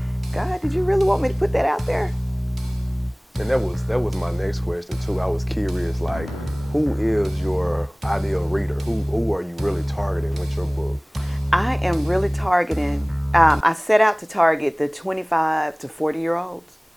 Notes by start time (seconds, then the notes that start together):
Already playing: B1
0.23 open hi-hat
0.63 B1
1.01 open hi-hat
1.79 B1, open hi-hat
2.57 open hi-hat
3.35 B1, open hi-hat
3.74 B1
4.13 open hi-hat
4.91 B1, open hi-hat
5.69 open hi-hat
6.08 high tom
6.28 floor tom
6.46 C#2, open hi-hat
6.86 C#2
7.25 open hi-hat
8.02 C#2, open hi-hat
8.80 open hi-hat
9.58 C#2, open hi-hat
9.98 C#2
10.36 open hi-hat
11.15 C#2, open hi-hat
11.93 open hi-hat
12.71 C#2, open hi-hat
13.09 C#2
13.50 open hi-hat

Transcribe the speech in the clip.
"God, did you really want me to put that out there?" And that was that was my next question too. I was curious, like, who is your ideal reader? Who who are you really targeting with your book? I am really targeting. Um, I set out to target the 25 to 40 year olds,